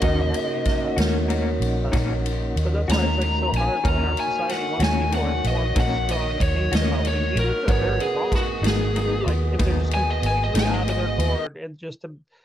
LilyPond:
<<
  \new Staff \with { instrumentName = "Lead electric guitar" } { \time 12/8 \key ees \minor \tempo 4. = 63 ees''4. r2. bes''4 aes''8 | bes''8 aes''8 ges''8 aes''8 ges''8 ees''8 ges''8 ees''8 des''8 ees''8 des''8 bes'8 | des''8 aes'8 ges'8 aes'4 r4 aes''16 ees''16 aes''16 ees''16 aes''16 ees''16 ees''4 | }
  \new Staff \with { instrumentName = "Tine electric piano" } { \time 12/8 \key ees \minor <ges' des'' ees''>1. | <ges' des'' f'''>1. | <bes' ces'' ges''>1. | }
  \new Staff \with { instrumentName = "Tonewheel organ" } { \time 12/8 \key ees \minor <bes des' ees' ges'>1. | <bes ees' ges' des''>1. | <ces' ges' aes' ees''>1. | }
  \new Staff \with { instrumentName = "Clean electric guitar" } { \time 12/8 \key ees \minor <ees bes des' ges'>8 r4 <bes des' ges'>8 <ees bes des' ges'>8 r8 <ees bes des' ges'>8 r4 <bes des' ges'>8 r4 | <ees bes des' ges'>8 r4 <bes des' ges'>8 <ees bes des' ges'>8 r8 <ees bes des' ges'>8 r4 <bes des' ges'>8 r4 | <aes, ges ces' ees'>8 r4 <ges ces' ees'>8 <aes, ges ces' ees'>8 r8 <aes, ges ces' ees'>8 r4 <ges ces' ees'>8 r4 | }
  \new Staff \with { instrumentName = "Fingered electric bass" } { \clef bass \time 12/8 \key ees \minor ees,8 r4 ees,4 bes,,8 bes,,4 ees,8 ees,4 bes,,16 r16 | ees,8 r4 ees,4 bes,,8 bes,,4 ees,8 ees,4 bes,,16 r16 | aes,,8 r4 aes,,4 ees,8 ees,4 aes,,8 aes,,4 ees,16 r16 | }
  \new DrumStaff \with { instrumentName = "Drums" } \drummode { \time 12/8 <bd cymr>8 cymr8 <bd cymr sn>8 <cymr sn>8 cymr8 cymr8 <bd cymr sn>8 cymr8 cymr8 <cymr sn>8 cymr8 cymr8 | <bd cymr>8 cymr8 <cymr sn>8 <cymr sn>8 cymr8 cymr8 <bd cymr sn>8 cymr8 <bd cymr>8 <cymr sn>8 cymr8 cymr8 | <bd cymr>8 cymr8 <bd cymr sn>8 <cymr sn>8 cymr8 cymr8 <bd cymr sn>8 cymr8 cymr8 <cymr sn>8 cymr8 cymr8 | }
>>